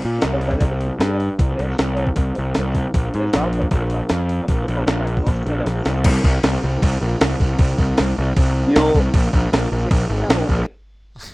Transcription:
0.02 A#2, open hi-hat
0.22 C2, snare, open hi-hat
0.41 open hi-hat
0.51 kick
0.61 C2, kick, open hi-hat
0.81 open hi-hat
0.99 G2, snare, open hi-hat
1.20 open hi-hat
1.39 C2, kick, open hi-hat
1.59 C2, open hi-hat
1.78 C2, snare, open hi-hat
1.97 open hi-hat
2.07 kick
2.16 C2, kick, open hi-hat
2.35 C2, open hi-hat
2.54 C2, snare, open hi-hat
2.75 kick, open hi-hat
2.94 A#1, kick, open hi-hat
3.14 G#2, open hi-hat
3.33 A#1, snare, open hi-hat
3.53 open hi-hat
3.62 kick
3.71 A#1, kick, open hi-hat
3.90 open hi-hat
4.09 F2, snare, open hi-hat
4.29 open hi-hat
4.48 A#1, kick, open hi-hat
4.68 A#1, open hi-hat
4.87 A#1, snare, open hi-hat
5.07 open hi-hat
5.17 kick
5.27 A#1, kick, open hi-hat
5.46 A#1, open hi-hat
5.66 A#1, snare, open hi-hat
5.85 C2, snare, open hi-hat
6.04 C2, kick, crash
6.24 C2, kick
6.43 C2, snare, crash
6.64 C2
6.82 C2, kick, crash
7.01 A#1
7.21 C2, snare, crash
7.40 C2, kick
7.59 C2, kick, crash
7.78 C2, kick
7.97 C2, snare, crash
8.18 C2
8.36 C2, kick, crash
8.76 C2, snare, crash
8.94 C2, kick
9.14 A#1, kick, crash
9.33 A#1, kick
9.53 A#1, snare, crash
9.72 A#1
9.91 A#1, kick, crash
10.09 G#1
10.29 A#1, snare, crash
10.49 A#1, kick

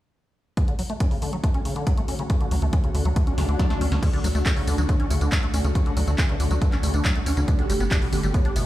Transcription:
0.57 C#3, kick, closed hi-hat
0.68 D3, closed hi-hat
0.79 F#3, open hi-hat
0.90 A3, closed hi-hat
1.00 C#4, kick, closed hi-hat
1.11 C#3, open hi-hat
1.22 D3, open hi-hat
1.33 F#3, closed hi-hat
1.44 A3, kick, closed hi-hat
1.54 C#4, closed hi-hat
1.65 C#3, open hi-hat
1.76 D3, closed hi-hat
1.87 F#3, kick, closed hi-hat
1.98 A3, closed hi-hat
2.08 C#4, open hi-hat
2.19 C#3, closed hi-hat
2.30 C#3, kick, closed hi-hat
2.41 D3, closed hi-hat
2.51 D2 F#3, open hi-hat
2.62 D2 A3, closed hi-hat
2.73 C#4, kick, closed hi-hat
2.84 C#3, closed hi-hat
2.95 D2 D3, open hi-hat
3.05 D2 F#3, closed hi-hat
3.16 A3, kick, closed hi-hat, swell
3.27 C#4, closed hi-hat
3.38 D2 C#3, snare, open hi-hat
3.49 D2 D3, closed hi-hat
3.59 F#3, kick, snare, closed hi-hat
3.70 A3, snare, closed hi-hat
3.81 D2 C#4, open hi-hat
3.92 D2 C#3, snare, closed hi-hat
4.03 C#3 D5, kick, closed hi-hat, crash, tambourine
4.13 D3 D4, closed hi-hat
4.24 D2 F#3 D4, open hi-hat, tambourine
4.35 D2 A3 D4, closed hi-hat, tambourine
4.46 C#4 C#5, kick, clap, closed hi-hat, tambourine
4.56 C#3 D4, open hi-hat
4.67 D2 D3 D4, open hi-hat, tambourine
4.78 D2 F#3 D4, closed hi-hat, tambourine
4.88 A3 C#5, kick, closed hi-hat, tambourine
4.99 C#4 D4, closed hi-hat
5.10 D2 C#3 E5, open hi-hat, tambourine
5.21 D2 D3 D4, closed hi-hat, tambourine
5.32 F#3, kick, clap, closed hi-hat, tambourine
5.43 A3 F#5, closed hi-hat
5.54 D2 C#4 D4, open hi-hat, tambourine
5.64 D2 C#3 D4, closed hi-hat, tambourine
5.75 C#3 C#5, kick, closed hi-hat, tambourine
5.86 D3 D4, closed hi-hat
5.97 D2 F#3 D4, open hi-hat, tambourine
6.08 D2 A3 D4, closed hi-hat, tambourine
6.18 C#4 B4, kick, clap, closed hi-hat, tambourine
6.29 C#3 D4, closed hi-hat
6.40 D2 D3 D4, open hi-hat, tambourine
6.51 D2 F#3 D4, closed hi-hat, tambourine
6.61 A3 B4, kick, closed hi-hat, tambourine
6.72 C#4 D4, clap, closed hi-hat
6.83 D2 C#3 D5, open hi-hat, tambourine
6.94 D2 D3 D4, closed hi-hat, tambourine
7.05 F#3 D4, kick, clap, closed hi-hat
7.15 A3 F#5, closed hi-hat
7.26 D2 C#4 D4, open hi-hat, tambourine
7.37 D2 C#3 D4, closed hi-hat, tambourine
7.48 B2 D5, kick, closed hi-hat, tambourine
7.59 D3 G4, closed hi-hat
7.69 G1 G3 G4, open hi-hat, tambourine
7.80 G1 B3 G4, closed hi-hat, tambourine
7.91 D4 D5, kick, clap, closed hi-hat, tambourine
8.02 B2 G4, open hi-hat
8.13 G1 D3 G4, open hi-hat, tambourine
8.23 G1 G3 G4, closed hi-hat, tambourine
8.34 B3 C#5, kick, closed hi-hat, tambourine
8.45 D4 G4, closed hi-hat
8.56 G1 B2 E5, open hi-hat, tambourine

